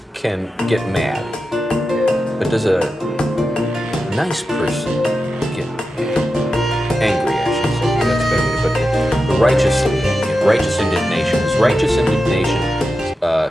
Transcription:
0.58 nylon-string guitar A#2 F3 A#3 D4 F4, high bongo, high conga, claves, maracas
0.77 cuban tres F4, high conga, maracas
0.96 high bongo, high conga, maracas
1.15 cuban tres A#4, claves, maracas
1.33 muted nylon-string guitar stroke, high bongo, high conga, maracas
1.51 nylon-string guitar F3 A#3 D4 F4, cuban tres D4, high conga, maracas
1.70 nylon-string guitar F3 A#3 D4 F4, high bongo, low bongo, high conga, claves, maracas
1.89 nylon-string guitar F3 A#3 D4 F4, cuban tres C5, maracas
2.07 nylon-string guitar F2 C3 D#3 A3 C4 F4, cuban tres D#4, high bongo, high conga, claves, maracas
2.26 high conga, maracas
2.45 cuban tres A4, high bongo, high conga, maracas
2.63 high bongo, maracas
2.81 cuban tres D#5, muted nylon-string guitar stroke, high bongo, high conga, claves, maracas
3.00 nylon-string guitar C3 D#3 A3 C4 F4, cuban tres C5, high bongo, high conga, maracas
3.18 nylon-string guitar D#3 A3 C4 F4, high bongo, low bongo, high conga, maracas
3.37 nylon-string guitar C3 D#3 A3 C4 F4, cuban tres D5, high bongo, high conga, maracas
3.55 nylon-string guitar A#2 F3 A#3 D4 F4, high bongo, high conga, long guiro, claves, maracas
3.75 cuban tres F4, high conga, maracas
3.93 high bongo, high conga, short guiro, maracas
4.12 cuban tres A#4, short guiro, claves, maracas
4.30 muted nylon-string guitar stroke, high bongo, high conga, long guiro, maracas
4.48 nylon-string guitar F3 A#3 D4 F4, cuban tres D4, high conga, maracas
4.67 nylon-string guitar F3 A#3 D4 F4, high bongo, low bongo, high conga, short guiro, claves, maracas
4.85 nylon-string guitar F3 A#3 D4 F4, cuban tres C5, high conga, short guiro, maracas
5.04 nylon-string guitar F2 C3 D#3 A3 C4 F4, cuban tres D#4, high bongo, high conga, long guiro, claves, maracas
5.23 high conga, maracas
5.41 cuban tres A4, high bongo, high conga, short guiro, maracas
5.60 high bongo, short guiro, maracas
5.79 cuban tres D#5, muted nylon-string guitar stroke, high bongo, high conga, long guiro, claves, maracas
5.97 nylon-string guitar C3 D#3 A3 C4 F4, cuban tres C5, high bongo, high conga, maracas
6.16 nylon-string guitar D#3 A3 C4 F4, high bongo, low bongo, high conga, short guiro, maracas
6.34 nylon-string guitar C3 D#3 A3 C4 F4, cuban tres D5, high bongo, high conga, short guiro, maracas
6.52 upright bass A#1, nylon-string guitar D3 G3 D4 F4, fiddle A#4, high bongo, long guiro, claves, maracas
6.71 cuban tres F4, high conga, maracas
6.90 fiddle C5, high bongo, high conga, short guiro, maracas
7.08 upright bass D2, cuban tres G4, short guiro, claves, maracas
7.27 fiddle A#4, muted nylon-string guitar stroke, high bongo, high conga, long guiro, maracas
7.45 nylon-string guitar G3 D4 F4, cuban tres D5, high conga, maracas
7.63 upright bass A#1, nylon-string guitar D3 G3 D4 F4, high bongo, low bongo, high conga, short guiro, claves, maracas
7.82 nylon-string guitar G3 D4 F4, cuban tres G4, fiddle D5, high conga, short guiro, maracas
7.97 nylon-string guitar D#3, cuban tres D#4, fiddle D#5 F5
8.01 nylon-string guitar A#3 D#4 G4, high bongo, long guiro, claves, maracas
8.19 fiddle D#5, high conga, maracas
8.38 cuban tres A#4, high bongo, high conga, short guiro, maracas
8.56 upright bass A#1, high bongo, short guiro, maracas
8.75 cuban tres G4, fiddle C5, muted nylon-string guitar stroke, high bongo, high conga, long guiro, claves, maracas
8.93 nylon-string guitar A#3 D#4 G4, cuban tres D#5, high bongo, high conga, maracas
9.11 upright bass C2, nylon-string guitar D#3 A#3 D#4 G4, fiddle A#4, high bongo, low bongo, high conga, short guiro, maracas
9.30 nylon-string guitar A#3 D#4 G4, cuban tres C5, high bongo, high conga, short guiro, maracas
9.47 nylon-string guitar C3 D#3 G3 D4 G4, fiddle C5, high bongo, high conga, long guiro, claves, maracas
9.67 cuban tres G4, high conga, maracas
9.85 fiddle D5, high bongo, high conga, short guiro, maracas
10.03 upright bass G2, cuban tres C5, short guiro, claves, maracas
10.23 fiddle C5, muted nylon-string guitar stroke, high bongo, high conga, long guiro, maracas
10.41 nylon-string guitar D#3 G3 D4 G4, cuban tres D#5, high conga, maracas
10.59 upright bass F2, nylon-string guitar D#3 G3 D4 G4, high bongo, low bongo, high conga, short guiro, claves, maracas
10.78 nylon-string guitar D#3 G3 D4 G4, cuban tres A4, fiddle D#5, short guiro, maracas
10.96 nylon-string guitar C3 F3 A3 C4 F4, cuban tres F4, fiddle D5, high bongo, high conga, long guiro, claves, maracas
11.15 fiddle C5, high conga, maracas
11.33 cuban tres C5, high bongo, high conga, short guiro, maracas
11.51 upright bass C2, high bongo, short guiro, maracas
11.70 cuban tres A4, fiddle A4, muted nylon-string guitar stroke, high bongo, high conga, long guiro, claves, maracas
11.88 upright bass C2, nylon-string guitar F3 A3 C4 F4, cuban tres F5, high bongo, high conga, maracas
12.07 upright bass A#1, nylon-string guitar F3 A3 C4 F4, fiddle C5, high bongo, low bongo, high conga, short guiro, maracas
12.25 nylon-string guitar F3 A3 C4 F4, cuban tres G4, high bongo, high conga, short guiro, maracas
12.43 nylon-string guitar D3 G3 D4 F4, fiddle A#4, high bongo, high conga, long guiro, claves, maracas
12.62 cuban tres F4, high conga, maracas
12.81 fiddle C5, high bongo, high conga, short guiro, maracas
12.99 upright bass F2, cuban tres G4, short guiro, claves, maracas

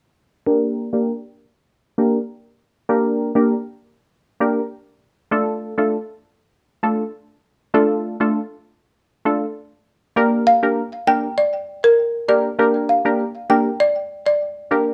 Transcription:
0.46 synth stab A#3 D4 G4 A#4
0.93 synth stab A#3 D4 G4 A#4
1.98 synth stab A#3 D4 G4 A#4
2.89 synth stab A#3 D4 G4 A#4
3.35 synth stab A#3 D4 G4 A#4
4.40 synth stab A#3 D4 G4 A#4
5.31 synth stab A3 D4 F4 A4
5.78 synth stab A3 D4 F4 A4
6.83 synth stab A3 D4 F4 A4
7.74 synth stab A3 D4 F4 A4
8.20 synth stab A3 D4 F4 A4
9.25 synth stab A3 D4 F4 A4
10.16 synth stab A#3 D4 G4 A#4
10.47 marimba F5
10.63 synth stab A#3 D4 G4 A#4
11.07 synth stab A#3 D4 G4 A#4, marimba G5
11.38 marimba D5
11.84 marimba A#4
12.28 synth stab A#3 D4 G4 A#4, marimba D5
12.59 synth stab A#3 D4 G4 A#4
12.89 marimba F5
13.05 synth stab A#3 D4 G4 A#4
13.50 synth stab A#3 D4 G4 A#4, marimba G5
13.80 marimba D5
14.26 marimba D5
14.71 synth stab A#3 D4 G4 A#4

